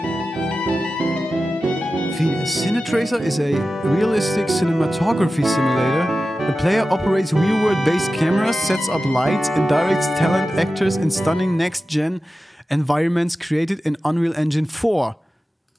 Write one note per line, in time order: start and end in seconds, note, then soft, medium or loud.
0.03 0.20 E2 medium
0.03 0.20 B2 medium
0.03 0.20 E3 medium
0.03 0.20 G3 medium
0.03 0.21 B3 medium
0.03 0.21 E4 medium
0.03 0.21 B5 medium
0.20 0.34 A5 medium
0.34 0.52 E2 medium
0.34 0.52 B2 medium
0.34 0.52 E3 medium
0.34 0.52 G3 medium
0.34 0.52 B3 medium
0.34 0.52 E4 medium
0.34 0.52 G5 medium
0.51 0.70 B5 medium
0.65 0.75 E2 medium
0.65 0.75 C3 medium
0.65 0.75 E3 medium
0.65 0.76 G3 medium
0.65 0.76 C4 medium
0.65 0.76 E4 medium
0.65 0.85 A5 loud
0.84 1.01 B5 medium
0.99 1.15 E2 medium
0.99 1.16 C3 medium
0.99 1.16 E3 medium
0.99 1.16 G3 medium
0.99 1.16 C4 medium
0.99 1.16 E4 medium
0.99 1.18 C6 medium
1.16 1.33 D#5 medium
1.30 1.47 E2 medium
1.30 1.47 C3 medium
1.30 1.47 E3 medium
1.30 1.47 G3 medium
1.30 1.47 C4 medium
1.30 1.48 E4 medium
1.30 1.62 E5 medium
1.62 1.71 F#2 medium
1.62 1.71 C#3 medium
1.62 1.71 E3 loud
1.62 1.71 A#3 loud
1.62 1.71 C#4 loud
1.62 1.71 F#4 loud
1.62 1.83 F#5 loud
1.82 1.98 G#5 medium
1.93 2.10 F#2 medium
1.93 2.10 C#3 medium
1.93 2.10 E3 medium
1.93 2.10 A#3 medium
1.93 2.10 C#4 medium
1.93 2.10 F#4 medium
1.93 3.22 F#5 medium
2.25 2.42 F#2 medium
2.25 2.41 C#3 medium
2.25 2.42 E3 medium
2.25 2.42 A#3 medium
2.25 2.42 C#4 medium
2.25 2.42 F#4 medium
2.55 2.65 B2 medium
2.55 2.65 E3 medium
2.55 2.65 G3 loud
2.55 2.65 B3 medium
2.55 2.65 E4 medium
2.88 3.05 B2 medium
2.88 3.05 F#3 medium
2.88 3.05 B3 medium
2.88 3.05 D#4 medium
2.88 3.05 F#4 medium
3.20 3.37 D3 medium
3.20 3.37 A3 medium
3.20 3.37 C4 medium
3.20 3.37 F#4 medium
3.52 3.61 G2 medium
3.52 3.61 B2 medium
3.52 3.61 D3 medium
3.52 3.61 G3 medium
3.52 3.61 B3 medium
3.52 3.62 G4 medium
3.52 3.97 G4 medium
3.52 3.84 B4 medium
3.52 3.83 D5 medium
3.82 4.00 G2 medium
3.82 4.00 B2 medium
3.82 4.00 D3 medium
3.82 4.00 G3 medium
3.82 4.01 B3 medium
3.82 4.01 G4 medium
3.82 4.15 B4 medium
3.82 4.15 D5 medium
3.82 4.14 F#5 medium
4.15 4.32 G2 medium
4.15 4.33 B2 medium
4.15 4.33 D3 medium
4.15 4.33 G3 medium
4.15 4.33 B3 medium
4.15 4.33 G4 medium
4.15 4.46 B4 medium
4.15 4.46 D5 medium
4.15 4.45 G5 medium
4.48 4.57 G2 medium
4.48 4.57 B2 medium
4.48 4.57 E3 loud
4.48 4.57 G3 medium
4.48 4.57 B3 medium
4.48 4.57 F#4 loud
4.48 4.63 B4 medium
4.48 4.62 F#5 medium
4.64 5.23 B4 medium
4.64 5.23 E5 medium
4.79 4.96 G2 medium
4.79 4.96 B2 medium
4.79 4.96 E3 medium
4.79 4.97 G3 medium
4.79 4.97 B3 medium
4.79 4.97 F#4 medium
5.10 5.27 G2 medium
5.10 5.27 B2 medium
5.10 5.28 E3 medium
5.10 5.28 G3 medium
5.10 5.28 B3 medium
5.10 5.28 F#4 medium
5.41 5.51 A2 medium
5.41 5.51 E3 loud
5.41 5.51 A3 medium
5.41 5.51 C#4 loud
5.41 5.51 E4 loud
5.41 5.88 A4 medium
5.41 5.75 C#5 medium
5.41 5.75 E5 loud
5.75 5.92 A2 medium
5.75 5.92 E3 medium
5.75 5.92 A3 medium
5.75 5.92 C#4 medium
5.75 5.92 E4 medium
5.75 6.06 C#5 medium
5.75 6.06 E5 medium
5.75 6.08 G5 loud
6.07 6.23 A2 medium
6.07 6.24 E3 medium
6.07 6.24 A3 medium
6.07 6.24 C#4 medium
6.07 6.24 E4 medium
6.07 6.37 C#5 medium
6.07 6.36 E5 medium
6.07 6.37 A5 medium
6.39 6.47 D3 medium
6.39 6.47 A3 medium
6.39 6.48 D4 medium
6.39 6.48 F#4 medium
6.39 6.54 D5 medium
6.39 6.53 G5 loud
6.54 7.14 A4 medium
6.54 7.14 D5 medium
6.54 7.14 F#5 medium
6.72 6.88 D3 medium
6.72 6.88 A3 medium
6.72 6.88 D4 medium
6.72 6.88 F#4 medium
7.02 7.19 D3 medium
7.02 7.19 A3 medium
7.02 7.19 D4 medium
7.02 7.19 F#4 medium
7.34 7.43 G2 medium
7.34 7.43 B2 medium
7.34 7.44 D3 medium
7.34 7.44 G3 medium
7.34 7.43 B3 loud
7.34 7.44 G4 medium
7.34 8.11 G5 medium
7.34 8.11 B5 medium
7.34 8.11 D6 loud
7.67 7.83 G2 medium
7.67 7.84 B2 medium
7.67 7.84 D3 medium
7.67 7.84 G3 medium
7.67 7.84 B3 medium
7.67 7.84 G4 medium
7.98 8.15 G2 medium
7.98 8.15 B2 medium
7.98 8.16 D3 medium
7.98 8.16 G3 medium
7.98 8.16 B3 medium
7.98 8.16 G4 medium
8.16 8.75 C5 medium
8.16 8.75 D#5 medium
8.16 8.76 G5 medium
8.29 8.39 C3 medium
8.29 8.39 D#3 medium
8.29 8.39 G3 medium
8.29 8.39 C4 medium
8.29 8.39 G4 loud
8.46 8.79 C6 loud
8.62 8.79 C3 medium
8.62 8.79 D#3 medium
8.62 8.79 G3 medium
8.62 8.79 C4 medium
8.62 8.80 G4 medium
8.78 8.93 B5 medium
8.91 9.11 C3 medium
8.91 9.11 D#3 medium
8.91 9.11 G3 medium
8.91 9.11 G4 medium
8.91 9.16 C6 medium
8.95 9.11 C4 medium
9.25 9.34 D3 medium
9.25 9.34 A3 medium
9.25 9.35 D4 medium
9.25 9.70 F#4 medium
9.25 9.35 F#4 loud
9.25 9.70 A4 medium
9.25 9.70 D5 loud
9.57 9.74 D3 medium
9.57 9.74 A3 medium
9.57 9.74 D4 medium
9.57 9.74 F#4 medium
9.73 10.44 A4 medium
9.73 10.44 D5 medium
9.73 10.43 F#5 loud
9.89 10.06 D3 medium
9.89 10.06 A3 medium
9.89 10.06 D4 medium
9.89 10.06 F#4 medium
10.21 10.29 G2 medium
10.21 10.30 B2 loud
10.21 10.30 D3 medium
10.21 10.30 G3 loud
10.21 10.30 B3 loud
10.21 10.30 G4 loud
10.48 10.69 G2 medium
10.48 10.69 B2 medium
10.48 10.57 G5 medium
10.52 10.69 D3 medium
10.52 10.69 G3 medium
10.52 10.69 B3 medium
10.52 10.70 G4 medium
10.58 10.66 F#5 medium
10.67 10.75 E5 medium
10.74 10.84 F#5 medium
10.84 11.01 G2 medium
10.84 11.01 B2 medium
10.84 11.01 D3 medium
10.84 11.01 G3 medium
10.84 11.02 B3 medium
10.84 11.02 G4 medium
11.15 11.28 G2 medium
11.15 11.29 B2 medium
11.15 11.29 D3 medium
11.15 11.29 G3 medium
11.15 11.29 B3 medium
11.15 11.30 G4 medium
11.15 11.30 D5 medium
11.15 11.32 B5 medium